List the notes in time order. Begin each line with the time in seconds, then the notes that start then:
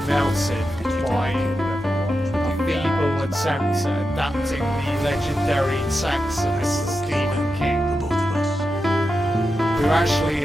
0.10 G2 E4
0.35 D4
0.60 E2
0.85 C4
1.10 G2 A#3
1.34 C4
1.59 E4
1.84 G2 D4
2.09 C4
2.34 E2 D4
2.59 C4
2.84 G2 E4
3.35 A4
3.60 G2 F4
3.84 D4
4.09 D2
4.34 C4
4.60 G2 A#3
4.86 D4
5.12 F4
5.36 G2 F4
5.62 G4
5.87 D2
6.12 E4
6.37 G2 F4
6.62 D4
6.87 F4
7.11 G2 D4
7.37 D4
7.61 D2 F4
8.10 G2 E4
8.35 D4
8.60 D4
8.84 G2 E4
9.09 F4
9.35 A2
9.59 E4
9.83 G2 F4
10.09 D4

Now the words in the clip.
melted by a feeble attempt at adapting the legendary text of. Stephen King. For both of us. Who actually